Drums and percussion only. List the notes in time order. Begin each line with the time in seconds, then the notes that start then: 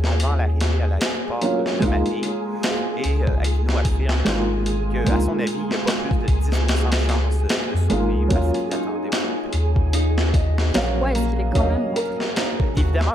0.04 snare
0.20 closed hi-hat
0.61 snare, closed hi-hat
1.01 snare, closed hi-hat
1.42 closed hi-hat
1.66 snare
1.82 kick, closed hi-hat
2.06 closed hi-hat
2.23 closed hi-hat
2.63 snare, closed hi-hat
3.04 closed hi-hat
3.27 kick
3.44 closed hi-hat
3.69 snare
3.85 kick, closed hi-hat
4.09 snare
4.26 snare, closed hi-hat
4.66 closed hi-hat
5.07 kick, closed hi-hat
5.47 closed hi-hat
5.71 snare
5.87 snare, closed hi-hat
6.11 kick
6.28 kick, closed hi-hat
6.52 snare
6.68 snare, closed hi-hat
6.92 snare, closed hi-hat
7.09 snare, closed hi-hat
7.49 snare, closed hi-hat
7.90 closed hi-hat
8.30 kick, closed hi-hat
8.54 closed hi-hat
8.71 closed hi-hat
9.12 snare, closed hi-hat
9.53 closed hi-hat
9.76 kick
9.93 closed hi-hat
10.18 snare
10.34 kick, closed hi-hat
10.58 snare
10.74 snare, closed hi-hat
11.15 closed hi-hat
11.55 kick, closed hi-hat
11.96 closed hi-hat
12.20 snare
12.36 snare, closed hi-hat
12.60 kick
12.77 kick, closed hi-hat
13.01 snare